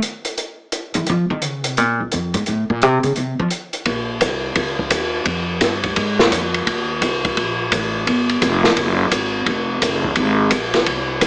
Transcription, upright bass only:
0.95 E3
1.09 F3
1.30 D#3
1.44 C#3
1.64 C3
1.78 A#2
2.00 C#2
2.13 F2
2.34 G#2
2.48 A2
2.70 A#2
2.83 C3
3.03 C#3
3.17 C3
3.39 F3
3.86 A#1
4.21 C2
4.56 C#2
4.91 D#2
5.25 F2
5.61 G2
5.97 G#2
6.31 F2
6.67 D#2
7.01 C2
7.37 A#1
7.72 A1
8.07 G1
8.42 F1
8.76 F#1
9.11 G#1
9.46 F1
9.82 F#1
10.17 G#1
10.51 A#1
10.87 C2
11.21 D#2

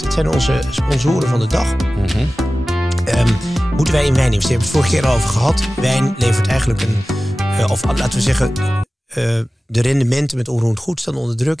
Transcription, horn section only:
0.04 G3 G4
0.33 G3 G4
0.78 A3 A4
1.21 G3 G4
1.50 E3 E4
1.80 E3 E4
2.68 F3 F4
3.13 A3 A4
3.57 G3 G4
3.86 F3 F4
4.15 F3 F4
4.74 G3 G4
5.03 G3 G4
5.49 A3 A4
5.92 G3 G4
6.21 F#3 F#4
6.51 F#3 F#4
7.39 G3 G4
7.84 A3 A4
8.27 G3 G4
8.57 F#3 F#4

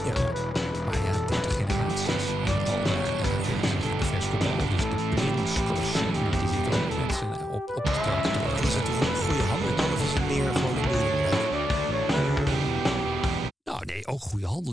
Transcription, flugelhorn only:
Already playing: A4
0.14 C#5
0.33 B4
0.52 B4
0.91 A4
1.29 B4
1.68 G4
2.07 B4
2.47 D5
2.85 C#5
3.23 B4
3.83 A4
4.03 G4
4.79 A4
5.18 G4
5.57 G4
5.94 A4
6.13 G4
6.32 G4
6.71 B4
6.89 A4
7.09 G4
7.68 B4
7.78 D5
7.88 E5
8.46 C#5
8.58 A4
8.65 B4
8.83 A4
9.03 B4
9.22 A4
9.62 B4
10.01 A4
10.19 F#4
10.37 F#4
10.76 A4
10.87 C#5
11.54 D5
11.92 C#5
12.12 B4
12.41 A4
12.49 G4

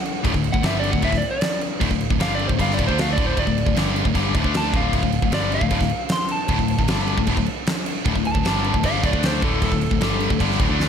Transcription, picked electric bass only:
0.25 D1
0.34 D1
0.54 D1
0.63 G1
0.93 D1
1.03 D1
1.13 D1
1.81 D1
1.91 D1
2.10 D1
2.20 G1
2.50 D1
2.59 G1
2.79 D1
2.89 D2
3.18 D1
3.37 D1
3.47 D1
3.66 D1
3.76 G1
4.05 D1
4.15 G1
4.35 D1
4.45 D2
4.73 D1
4.93 D1
5.03 D1
5.22 D1
5.32 G1
5.61 D1
5.71 D1
5.81 D1
6.49 D1
6.59 D1
6.79 D1
6.89 G1
7.18 D1
7.27 D1
7.37 D1
8.06 D1
8.16 D1
8.35 D1
8.45 G1
8.74 D1
8.84 G1
9.03 D1
9.13 D2
9.43 D1
9.62 D1
9.72 D1
9.91 D1
10.01 G1
10.31 D1
10.40 G1
10.60 D1
10.69 D2

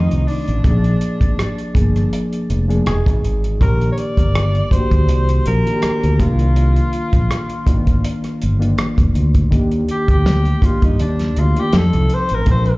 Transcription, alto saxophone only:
Already playing: D#4
0.28 D4
3.62 A#4
3.92 C#5
3.99 D5
4.72 C5
5.47 A#4
6.21 F4
9.91 G4
10.11 G4
10.65 F4
10.84 D#4
11.02 D4
11.40 F4
11.59 G4
11.77 A4
12.14 C5
12.34 A#4
12.51 C5

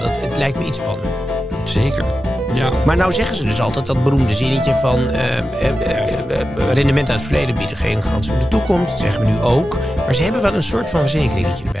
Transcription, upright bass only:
0.06 B1
0.55 A1
1.04 E1
1.51 A1
1.75 G1
2.00 C2
2.24 B1
2.48 A1
2.72 C2
2.96 F2
3.21 E2
3.44 D2
3.69 F#2
3.94 G2
4.17 F2
4.42 E2
4.65 C#2
4.90 D2
5.14 C2
5.39 B1
5.62 A1
5.87 B1
6.11 C2
6.35 D2
6.59 G2
6.83 F2
7.08 D2
7.32 E2
7.56 G#2
7.80 E2
8.05 D2
8.28 C2
8.52 B1
8.76 C2
9.00 G1
9.25 A1
9.48 B1
9.73 C2
9.97 E2
10.21 A2
10.45 G2
10.69 F2
10.93 E2
11.17 D2
11.41 C2
11.65 B1

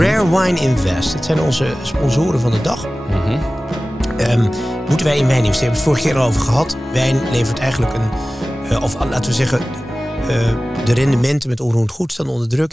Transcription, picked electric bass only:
Already playing: G#1
0.47 G#1
1.06 G#1
1.65 B1
1.94 C#2
2.82 C#2
3.42 C#2
4.01 B1
5.18 B1
5.77 B1
6.36 C#2
6.64 C#2
7.53 C#2
8.13 C#2
8.71 F#1
9.01 G#1
9.89 G#1
10.48 G#1
11.06 B1

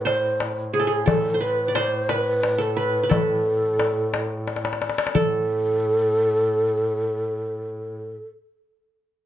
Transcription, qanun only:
Already playing: A4 B4
0.05 C5
0.74 G#4
0.80 A4
0.87 G#4
1.06 A4
1.34 C5
1.41 B4
1.68 D5
1.75 C5
2.09 B4
2.58 A4
2.77 B4
3.03 B4
3.09 A4
5.15 A4

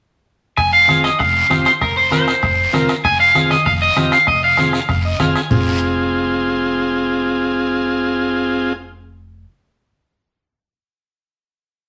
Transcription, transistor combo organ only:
0.88 C4 F4 G#4
1.50 C4 F4 G4
2.11 C4 F4 A#4
2.73 C4 F4 A#4
3.35 C4 F4 G#4
3.96 C4 F4 G4
4.58 C4 F4 G#4
5.05 D#5
5.19 C4 F4 G#4 F5
5.35 G#5
5.50 C4 F4 G#4

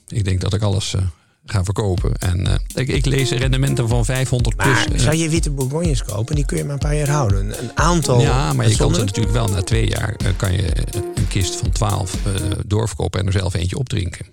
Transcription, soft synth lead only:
3.19 F4
3.67 F4
4.64 D#4
7.06 F4
8.03 G#4
8.16 G#4
9.13 A#4
10.93 F4
11.41 F4
12.38 D#4

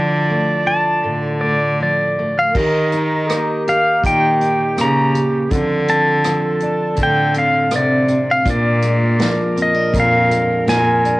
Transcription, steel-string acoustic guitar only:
Already playing: D3 F3 A3 E4 F4
0.30 A3
0.67 F4
1.04 A2
1.43 A3
1.80 F3
2.19 A3
2.55 D#3 G4
2.94 D#4
3.30 A#3
3.68 G4
4.05 A#2
4.41 D#4
4.77 A#3
5.14 G4
5.50 D3 F3 C4 D4 F4
5.88 C4
6.26 F3
6.63 D4
6.98 A2
7.35 C4
7.71 D3
8.09 C3
8.45 A#2 D4
8.83 G#3
9.19 F3
9.56 C4
9.74 D4
9.92 F2
10.29 G#3
10.67 F3
11.05 D4

